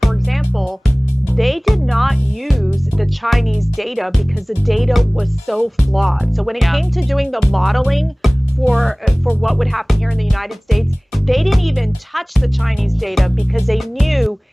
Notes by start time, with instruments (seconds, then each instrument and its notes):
0.03 fingered electric bass B1, kick, cross-stick, closed hi-hat
0.24 closed hi-hat
0.44 closed hi-hat
0.67 closed hi-hat
0.86 fingered electric bass C2, kick, closed hi-hat
1.08 closed hi-hat
1.27 fingered electric bass B1, closed hi-hat
1.68 fingered electric bass C2, kick, cross-stick, closed hi-hat
1.91 closed hi-hat
2.09 fingered electric bass C2, open hi-hat
2.50 fingered electric bass F1, kick, closed hi-hat
2.73 closed hi-hat
2.91 fingered electric bass G1, closed hi-hat
3.32 fingered electric bass G#1, kick, cross-stick, closed hi-hat
3.54 closed hi-hat
3.73 closed hi-hat
3.96 closed hi-hat
4.14 fingered electric bass F1, kick, closed hi-hat
4.37 closed hi-hat
4.56 fingered electric bass G1, closed hi-hat
4.77 fingered electric bass G#1, closed hi-hat
4.96 fingered electric bass G#1, kick, cross-stick, closed hi-hat
5.20 closed hi-hat
5.38 open hi-hat
5.59 closed hi-hat
5.79 fingered electric bass C2, kick, closed hi-hat
6.02 closed hi-hat
6.20 fingered electric bass A1, closed hi-hat
6.61 fingered electric bass B1, kick, cross-stick, closed hi-hat
6.83 closed hi-hat
7.02 closed hi-hat
7.24 closed hi-hat
7.42 fingered electric bass C2, kick, closed hi-hat
7.65 closed hi-hat
7.84 fingered electric bass B1, closed hi-hat
8.24 fingered electric bass C2, kick, cross-stick, closed hi-hat
8.48 closed hi-hat
8.67 fingered electric bass C2, open hi-hat
8.88 closed hi-hat
9.07 fingered electric bass F1, kick, closed hi-hat
9.30 closed hi-hat
9.48 fingered electric bass G1, closed hi-hat
9.70 closed hi-hat
9.90 fingered electric bass G#1, kick, cross-stick, closed hi-hat
10.11 closed hi-hat
10.30 kick, closed hi-hat
10.51 cross-stick, closed hi-hat
10.71 fingered electric bass F1, kick, closed hi-hat
10.93 closed hi-hat
11.12 fingered electric bass G1, cross-stick, closed hi-hat
11.36 fingered electric bass G#1
11.52 fingered electric bass G#1, kick, cross-stick, closed hi-hat
11.76 closed hi-hat
11.95 closed hi-hat
12.35 fingered electric bass C2, kick, closed hi-hat
12.59 closed hi-hat
12.77 fingered electric bass A1, closed hi-hat
13.00 closed hi-hat
13.17 fingered electric bass B1, kick, cross-stick, closed hi-hat
13.39 closed hi-hat
13.58 closed hi-hat
13.80 cross-stick, closed hi-hat
14.00 fingered electric bass C2, kick, closed hi-hat
14.22 closed hi-hat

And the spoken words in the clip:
for example, they did not use the Chinese data because the data was so flawed. So when it yeah. came to doing the modeling for uh, for what would happen here in the United States, they didn't even touch the Chinese data because they knew